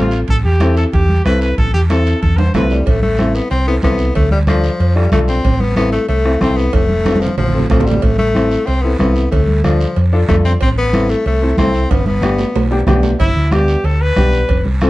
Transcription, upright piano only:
Already playing: C4 F4 A4
0.61 C4 E4 A4
1.26 C4 E4 A4
1.90 C4 E4 A4
2.55 C4 E4 A4
3.19 C4 E4 A4
3.67 C4 E4 A4
3.82 C4 E4 A4
4.47 D4 F4 A4
4.95 D4 F4 A4
5.13 D4 F4 A4
5.76 C4 E4 A4
6.25 C4 E4 A4
6.41 C4 E4 A4
7.05 C4 F4 A4
7.54 C4 F4 A4
7.70 C4 F4 A4
8.34 C4 E4 A4
8.83 C4 E4 A4
8.99 C4 E4 A4
9.64 D4 F4 A4
10.13 D4 F4 A4
10.29 D4 F4 A4
10.93 C4 E4 A4
11.42 C4 E4 A4
11.58 C4 E4 A4
12.22 B3 D4 G4
12.71 B3 D4 G4
12.87 B3 D4 G4
13.51 B3 D4 G4
14.17 B3 D4 G4
14.82 C4 F4 A4

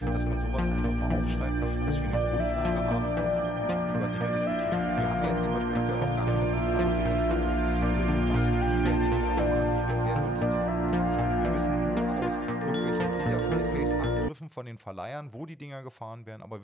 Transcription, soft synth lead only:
2.14 D5
2.40 E5
2.92 D5
4.22 D5
4.47 E5
4.73 F5
5.25 A#4
6.28 D5
6.53 E5
7.31 F5
7.83 D5
8.35 F5
8.61 G5
8.87 A5
9.39 D5
10.42 D5
10.68 E5
10.93 F5
11.44 D5

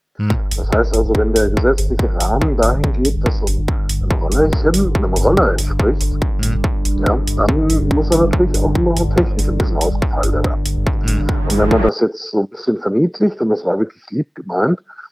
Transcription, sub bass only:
0.51 G1
0.63 G1
0.94 G1
1.05 G1
1.36 G1
1.47 G1
1.78 G1
1.89 G1
2.20 G1
2.31 G1
2.63 G1
2.74 G1
3.05 G1
3.16 G1
3.47 G1
3.58 G1
3.89 G1
4.01 G1
4.32 G1
4.43 G1
4.74 G1
4.85 G1
5.16 G1
5.27 G1
5.58 G1
5.70 G1
6.01 G1
6.12 G1
6.43 G1
6.54 G1
6.85 G1
6.96 G1
7.27 G1
7.39 G1
7.70 G1
7.81 G1
8.12 G1
8.23 G1
8.54 G1
8.65 G1
8.96 G1
9.08 G1
9.39 G1
9.50 G1
9.81 G1
9.92 G1
10.23 G1
10.34 G1
10.65 G1
10.77 G1
11.08 G1
11.19 G1
11.50 G1
11.61 G1

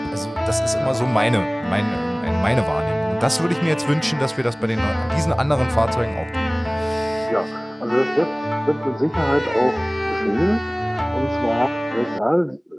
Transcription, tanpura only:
Already playing: A2 D3 A3
0.41 A2
1.01 D3
1.61 A3
2.22 A3
2.82 A2
3.42 D3
4.01 A3
4.59 A3
5.21 A2
5.81 D3
6.39 A3
6.65 D3
7.24 A3
7.84 A3
8.43 A2
9.02 D3
9.60 A3
10.20 A3
10.79 A2
11.38 D3
11.95 A3

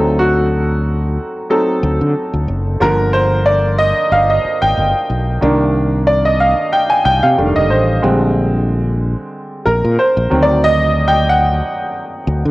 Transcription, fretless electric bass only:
Already playing: D2
1.83 D2
2.01 D3
2.33 D2
2.48 F#1
2.81 G1
4.11 G1
4.45 muted fretless electric bass stroke
4.62 G#1
4.77 G1
5.10 B1
5.42 C2
7.05 C2
7.23 C3
7.38 F1
7.56 F1
7.71 A1
8.04 A#1
9.67 A#1
9.84 A#2
10.17 A#1
10.32 D2
12.27 D2
12.45 D3

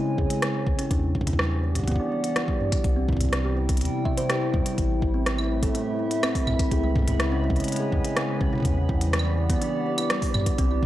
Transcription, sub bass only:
0.18 E2
0.67 C#2
0.91 E2
2.60 G2
2.84 C2
3.81 E2
4.54 E2
4.78 A1
6.47 C2
6.71 C#2
7.92 E2
8.41 C#2
8.65 E2
10.34 G2
10.58 C2

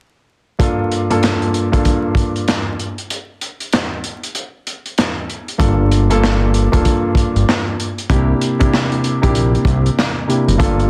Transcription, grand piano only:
0.58 G2 A#3 D4 F4 A4
1.10 G2 A#3 D4 F4 A4
1.72 G2 A#3 D4 F4 A4
5.58 G2 A#3 D4 F4 A4
6.10 G2 A#3 D4 F4 A4
6.72 G2 A#3 D4 F4 A4
8.09 C3 A#3 D4 E4 G4
8.59 C3 A#3 D4 E4 G4
9.21 C3 A#3 D4 E4 G4
10.28 C3 A#3 D4 E4 G4
10.58 G2 A#3 D4 F4 A4

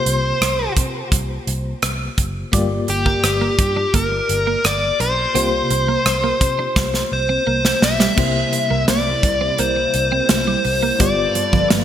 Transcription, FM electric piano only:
Already playing: C3 A#3 F4 G4 C5
2.52 G2 A3 F4 G4 D5
2.58 A#3
5.34 C3 A#3 F4 G4 C5
8.16 C3 A#3 E4 G4 C5
10.99 G2 B3 F4 G4 D5

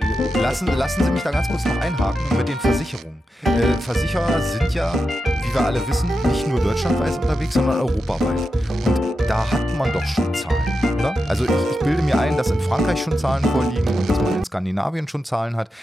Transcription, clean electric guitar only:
0.01 A5
0.35 F5
0.67 F5
0.84 D5
1.17 F5
1.34 G5
1.66 D5
1.83 A#4
2.15 C5
2.33 A#4
2.49 A#4
2.65 A#4 D5 G5
3.46 A#4 D5 G5
3.62 A#4 D5 G5
3.94 D5
4.28 D5
4.60 F5
4.76 G5
5.09 F5
5.25 G5
5.42 C5
5.59 C5
5.76 A#4
9.20 D5
9.53 D5
9.85 F5
10.02 G5
10.34 F5
10.50 A#5
10.67 G5
10.83 F5
10.99 G5
11.16 F5

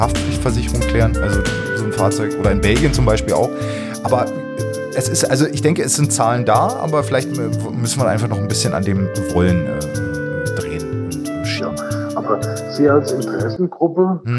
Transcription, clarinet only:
Already playing: D5
0.81 C5
1.15 B4
1.80 A4
3.42 D5
4.07 C5
8.64 D5
8.97 C5
9.95 B4
10.60 A4
11.26 E5
11.58 D5
12.23 E5

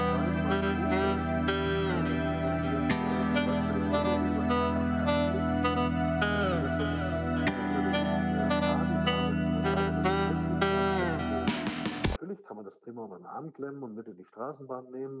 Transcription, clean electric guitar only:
Already playing: E2 G3 B3 D4 G4
2.90 E2 G#3 B3 D4 G4
7.47 E2 G3 B3 D4 G4
12.04 G#3 B3 D4 G4

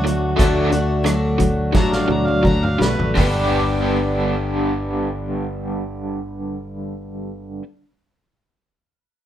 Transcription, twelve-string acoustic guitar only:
Already playing: F#3 A3 D4 F#4
0.39 D3 F#3 A3 D4 F#4
0.72 A3 D4 F#4
1.04 F#3 A3 D4 F#4
1.74 D3 F#3 A3 D4 F#4
2.45 F#3 A3 D4 F#4
2.81 A3 D4 F#4
3.15 G2 D3 G3
3.20 B3 D4 G4

